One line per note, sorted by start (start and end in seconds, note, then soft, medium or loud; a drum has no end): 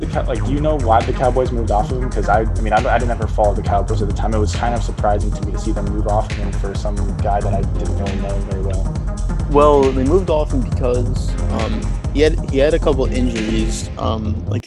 0.03 closed hi-hat medium
0.03 mid tom medium
0.03 shaker soft
0.13 0.20 F2 loud
0.13 kick loud
0.13 closed hi-hat medium
0.13 shaker soft
0.25 0.35 F1 medium
0.25 closed hi-hat medium
0.25 shaker soft
0.35 0.46 F1 medium
0.35 0.48 G#2 loud
0.35 open hi-hat loud
0.35 shaker medium
0.47 0.57 F1 medium
0.47 0.53 F2 medium
0.47 closed hi-hat medium
0.47 mid tom medium
0.47 shaker soft
0.57 0.67 F#2 medium
0.57 kick loud
0.57 closed hi-hat medium
0.57 shaker soft
0.69 0.79 F1 medium
0.69 0.72 F2 medium
0.69 closed hi-hat medium
0.69 shaker soft
0.79 0.91 F1 loud
0.79 0.93 F2 loud
0.79 open hi-hat loud
0.79 shaker medium
0.91 0.97 D#2 loud
0.91 closed hi-hat medium
0.91 shaker soft
1.01 1.08 F2 loud
1.01 kick loud
1.01 clap loud
1.01 closed hi-hat medium
1.01 shaker soft
1.13 1.23 F1 medium
1.13 1.19 G#3 loud
1.13 closed hi-hat medium
1.13 mid tom medium
1.13 shaker soft
1.24 1.35 F1 medium
1.24 1.27 G#2 loud
1.24 open hi-hat loud
1.24 shaker medium
1.35 closed hi-hat medium
1.35 shaker soft
1.46 1.49 D#3 medium
1.46 kick loud
1.46 closed hi-hat loud
1.46 shaker soft
1.57 1.67 F1 medium
1.57 1.69 F2 medium
1.57 closed hi-hat medium
1.57 shaker soft
1.68 1.79 F1 loud
1.68 1.71 G#3 loud
1.68 open hi-hat loud
1.68 shaker medium
1.79 1.85 D#3 medium
1.79 closed hi-hat medium
1.79 mid tom medium
1.79 shaker soft
1.90 kick loud
1.90 closed hi-hat loud
1.90 shaker soft
2.01 2.11 F1 medium
2.01 2.07 G#3 loud
2.01 closed hi-hat medium
2.01 shaker soft
2.12 2.23 F1 loud
2.12 open hi-hat loud
2.12 shaker medium
2.23 2.34 F1 medium
2.23 2.27 F3 loud
2.23 open hi-hat medium
2.23 mid tom medium
2.23 shaker soft
2.34 2.38 D#3 medium
2.34 kick loud
2.34 closed hi-hat loud
2.34 shaker soft
2.45 2.55 F1 medium
2.45 2.57 F2 medium
2.45 closed hi-hat medium
2.45 shaker soft
2.56 2.67 F1 loud
2.56 2.60 G#3 loud
2.56 open hi-hat loud
2.56 shaker medium
2.67 closed hi-hat medium
2.67 shaker soft
2.78 kick loud
2.78 clap loud
2.78 closed hi-hat medium
2.78 shaker soft
2.90 2.99 F1 medium
2.90 2.95 F2 medium
2.90 closed hi-hat medium
2.90 mid tom medium
2.90 shaker soft
3.00 3.11 F1 loud
3.00 3.06 F2 loud
3.00 open hi-hat loud
3.00 shaker medium
3.12 closed hi-hat medium
3.12 shaker soft
3.22 3.26 F2 medium
3.22 kick loud
3.22 closed hi-hat loud
3.22 shaker soft
3.34 3.43 F1 medium
3.34 closed hi-hat medium
3.34 shaker soft
3.44 3.55 F1 loud
3.44 3.50 F2 loud
3.44 open hi-hat loud
3.44 shaker medium
3.56 closed hi-hat medium
3.56 mid tom medium
3.56 shaker soft
3.66 3.73 F2 loud
3.66 kick loud
3.66 closed hi-hat medium
3.66 shaker soft
3.78 3.88 F1 medium
3.78 closed hi-hat medium
3.78 shaker soft
3.88 3.99 F1 loud
3.88 4.01 G#2 loud
3.88 open hi-hat loud
3.88 shaker medium
4.00 4.10 F1 medium
4.00 4.06 F2 medium
4.00 closed hi-hat medium
4.00 mid tom loud
4.00 shaker soft
4.10 4.20 F#2 medium
4.10 kick loud
4.10 closed hi-hat medium
4.10 shaker soft
4.22 4.32 F1 medium
4.22 4.25 F2 medium
4.22 closed hi-hat medium
4.22 shaker soft
4.32 4.44 F1 loud
4.32 4.45 F2 loud
4.32 open hi-hat loud
4.32 shaker medium
4.44 4.50 D#2 loud
4.44 closed hi-hat medium
4.44 shaker soft
4.54 4.61 F2 loud
4.54 kick loud
4.54 clap loud
4.54 closed hi-hat medium
4.54 shaker soft
4.66 4.76 F1 medium
4.66 4.72 G#3 loud
4.66 closed hi-hat medium
4.66 mid tom medium
4.66 shaker soft
4.76 4.88 F1 medium
4.76 4.80 G#2 loud
4.76 open hi-hat loud
4.76 shaker medium
4.88 closed hi-hat medium
4.88 shaker soft
4.98 5.02 D#3 medium
4.98 kick loud
4.98 closed hi-hat loud
4.98 shaker soft
5.10 5.20 F1 medium
5.10 5.22 F2 medium
5.10 closed hi-hat medium
5.10 shaker soft
5.21 5.32 F1 loud
5.21 5.24 G#3 loud
5.21 open hi-hat loud
5.21 shaker medium
5.32 5.38 D#3 medium
5.32 closed hi-hat medium
5.32 mid tom medium
5.32 shaker soft
5.43 kick loud
5.43 closed hi-hat medium
5.43 shaker soft
5.54 5.64 F1 medium
5.54 5.60 G#3 loud
5.54 closed hi-hat medium
5.54 shaker soft
5.65 5.76 F1 loud
5.65 open hi-hat loud
5.65 shaker medium
5.76 5.87 F1 medium
5.76 5.80 F3 loud
5.76 open hi-hat medium
5.76 mid tom loud
5.76 shaker soft
5.87 5.91 D#3 medium
5.87 kick loud
5.87 closed hi-hat medium
5.87 shaker soft
5.98 6.08 F1 medium
5.98 6.02 F2 medium
5.98 closed hi-hat medium
5.98 shaker soft
6.09 6.20 F1 loud
6.09 6.18 G#2 loud
6.09 open hi-hat loud
6.09 shaker medium
6.20 closed hi-hat soft
6.20 shaker soft
6.31 kick loud
6.31 clap loud
6.31 closed hi-hat medium
6.31 shaker soft
6.42 6.52 F1 medium
6.42 6.48 F2 loud
6.42 closed hi-hat medium
6.42 mid tom medium
6.42 shaker soft
6.53 6.64 F1 loud
6.53 6.57 G#2 loud
6.53 open hi-hat loud
6.53 shaker medium
6.65 6.68 F1 medium
6.65 closed hi-hat medium
6.65 shaker soft
6.75 6.79 F2 medium
6.75 kick loud
6.75 closed hi-hat medium
6.75 shaker soft
6.87 6.96 F1 medium
6.87 closed hi-hat soft
6.87 shaker soft
6.97 7.08 F1 loud
6.97 7.03 F2 loud
6.97 open hi-hat loud
6.97 shaker medium
7.09 closed hi-hat soft
7.09 mid tom loud
7.09 shaker soft
7.19 7.25 F2 loud
7.19 kick loud
7.19 closed hi-hat medium
7.19 shaker soft
7.31 7.41 F1 medium
7.31 closed hi-hat medium
7.31 shaker soft
7.41 7.52 F1 loud
7.41 7.54 G#2 loud
7.41 open hi-hat loud
7.41 shaker medium
7.53 7.63 F1 medium
7.53 7.59 F2 medium
7.53 closed hi-hat medium
7.53 mid tom loud
7.53 shaker soft
7.63 7.73 F#2 medium
7.63 kick loud
7.63 closed hi-hat medium
7.63 shaker soft
7.75 7.85 F1 medium
7.75 7.78 F2 medium
7.75 7.93 F3 medium
7.75 7.93 G#3 medium
7.75 7.93 C4 loud
7.75 closed hi-hat soft
7.75 shaker soft
7.85 7.97 F1 loud
7.85 7.98 F2 loud
7.85 open hi-hat loud
7.85 shaker medium
7.97 8.03 D#2 loud
7.97 8.09 F3 medium
7.97 8.09 G#3 medium
7.97 8.09 C4 medium
7.97 shaker soft
8.07 8.14 F2 loud
8.07 kick loud
8.07 clap loud
8.07 closed hi-hat medium
8.07 shaker soft
8.19 8.29 F1 medium
8.19 8.25 G#3 loud
8.19 closed hi-hat medium
8.19 mid tom medium
8.19 shaker soft
8.29 8.41 F1 medium
8.29 8.33 G#2 loud
8.29 open hi-hat loud
8.29 shaker medium
8.41 closed hi-hat medium
8.41 shaker soft
8.51 8.55 D#3 medium
8.51 kick loud
8.51 closed hi-hat medium
8.51 shaker soft
8.63 8.73 F1 medium
8.63 8.75 F2 medium
8.63 closed hi-hat medium
8.63 shaker soft
8.73 8.85 F1 loud
8.73 8.77 G#3 loud
8.73 open hi-hat loud
8.73 shaker medium
8.85 8.91 D#3 medium
8.85 closed hi-hat soft
8.85 mid tom loud
8.85 shaker soft
8.96 kick loud
8.96 closed hi-hat medium
8.96 shaker soft
9.07 9.17 F1 medium
9.07 9.13 G#3 loud
9.07 closed hi-hat medium
9.07 shaker soft
9.18 9.29 F1 loud
9.18 open hi-hat loud
9.18 shaker medium
9.29 9.40 F1 medium
9.29 9.33 F3 loud
9.29 open hi-hat medium
9.29 mid tom loud
9.29 shaker soft
9.40 9.44 D#3 medium
9.40 kick loud
9.40 closed hi-hat medium
9.40 shaker soft
9.51 9.61 F1 medium
9.51 9.55 F2 medium
9.51 9.70 F3 medium
9.51 9.70 G#3 medium
9.51 9.70 C4 loud
9.51 closed hi-hat medium
9.51 shaker soft
9.62 9.73 F1 loud
9.62 9.68 F2 medium
9.62 open hi-hat loud
9.62 shaker medium
9.73 9.85 F3 medium
9.73 9.85 G#3 medium
9.73 9.85 C4 medium
9.73 closed hi-hat soft
9.73 shaker soft
9.84 kick loud
9.84 clap loud
9.84 closed hi-hat medium
9.84 shaker soft
9.95 10.05 F1 medium
9.95 10.01 F2 medium
9.95 closed hi-hat soft
9.95 mid tom medium
9.95 shaker soft
10.06 10.17 F1 medium
10.06 10.12 F2 loud
10.06 open hi-hat loud
10.06 shaker medium
10.18 closed hi-hat medium
10.18 shaker soft
10.28 10.32 F2 medium
10.28 kick loud
10.28 closed hi-hat medium
10.28 shaker soft
10.40 10.49 F1 medium
10.40 closed hi-hat medium
10.40 shaker soft
10.50 10.61 F1 loud
10.50 10.56 F2 loud
10.50 open hi-hat loud
10.50 shaker medium
10.62 closed hi-hat soft
10.62 mid tom medium
10.62 shaker soft
10.72 10.78 F2 loud
10.72 kick loud
10.72 closed hi-hat medium
10.72 shaker soft
10.84 10.94 F1 medium
10.84 closed hi-hat medium
10.84 shaker soft
10.94 11.05 F1 loud
10.94 11.07 G#2 loud
10.94 open hi-hat loud
10.94 shaker medium
11.06 11.16 F1 medium
11.06 11.12 F2 medium
11.06 closed hi-hat medium
11.06 mid tom loud
11.06 shaker soft
11.16 11.26 F#2 medium
11.16 kick loud
11.16 closed hi-hat medium
11.16 shaker soft
11.28 11.38 F1 medium
11.28 11.31 F2 medium
11.28 11.46 F3 medium
11.28 11.46 G#3 medium
11.28 11.46 C4 loud
11.28 closed hi-hat medium
11.28 shaker soft
11.38 11.50 F1 loud
11.38 11.51 F2 loud
11.38 open hi-hat loud
11.38 shaker medium
11.50 11.56 D#2 loud
11.50 11.62 F3 medium
11.50 11.62 G#3 medium
11.50 11.62 C4 medium
11.50 closed hi-hat soft
11.50 shaker soft
11.60 11.67 F2 loud
11.60 kick loud
11.60 clap loud
11.60 closed hi-hat medium
11.60 shaker soft
11.72 11.82 F1 medium
11.72 11.78 G#3 loud
11.72 closed hi-hat medium
11.72 mid tom medium
11.72 shaker soft
11.82 11.94 F1 loud
11.82 11.86 G#2 loud
11.82 open hi-hat loud
11.82 shaker medium
11.94 closed hi-hat soft
11.94 shaker soft
12.04 12.08 D#3 medium
12.04 kick loud
12.04 closed hi-hat loud
12.04 shaker soft
12.16 12.26 F1 medium
12.16 12.28 F2 medium
12.16 closed hi-hat medium
12.16 shaker soft
12.26 12.38 F1 loud
12.26 12.30 G#3 loud
12.26 open hi-hat loud
12.26 shaker medium
12.38 12.44 D#3 medium
12.38 closed hi-hat medium
12.38 mid tom medium
12.38 shaker soft
12.48 kick loud
12.48 closed hi-hat medium
12.48 shaker soft
12.60 12.70 F1 medium
12.60 12.66 G#3 loud
12.60 closed hi-hat medium
12.60 shaker soft
12.70 12.82 F1 loud
12.70 open hi-hat loud
12.70 shaker medium
12.82 12.92 F1 medium
12.82 12.86 F3 loud
12.82 open hi-hat medium
12.82 mid tom medium
12.82 shaker soft
12.92 12.96 D#3 medium
12.92 kick loud
12.92 closed hi-hat medium
12.92 shaker soft
13.04 13.14 F1 medium
13.04 13.08 F2 medium
13.04 13.13 F3 medium
13.04 13.13 G#3 medium
13.04 13.13 C4 loud
13.04 closed hi-hat medium
13.04 shaker soft
13.15 13.26 F1 loud
13.15 13.21 F2 medium
13.15 13.28 F3 medium
13.15 13.28 G#3 medium
13.15 13.28 C4 medium
13.15 open hi-hat loud
13.15 shaker medium
13.26 closed hi-hat soft
13.26 shaker soft
13.37 13.43 F3 medium
13.37 clap loud
13.37 closed hi-hat medium
13.37 shaker soft
13.48 13.58 F1 medium
13.48 13.54 A#2 medium
13.48 13.57 F3 medium
13.48 13.57 G#3 medium
13.48 13.57 C4 loud
13.48 closed hi-hat medium
13.48 mid tom medium
13.48 shaker soft
13.59 13.70 F1 loud
13.59 13.65 A#2 medium
13.59 13.72 F3 medium
13.59 13.72 G#3 medium
13.59 13.72 C4 medium
13.59 open hi-hat loud
13.59 shaker medium
13.70 closed hi-hat medium
13.70 shaker soft
13.81 13.85 F2 medium
13.81 14.60 F3 medium
13.81 closed hi-hat loud
13.81 crash medium
13.81 impact medium
13.92 closed hi-hat medium
14.03 14.09 F2 loud
14.03 closed hi-hat medium
14.14 closed hi-hat medium
14.25 14.31 F2 loud
14.25 closed hi-hat medium
14.36 closed hi-hat medium
14.47 14.60 G#2 loud
14.47 closed hi-hat medium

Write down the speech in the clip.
the Cow- like? Do you know why the Cowboys moved off of him? Because I, I mean, I, I didn't ever follow the Cowboys at the time. It was kind of surprising to me to see them move off of him for some guy that I didn't really know very well. Well, they moved him because um, he had he had a couple injuries um, like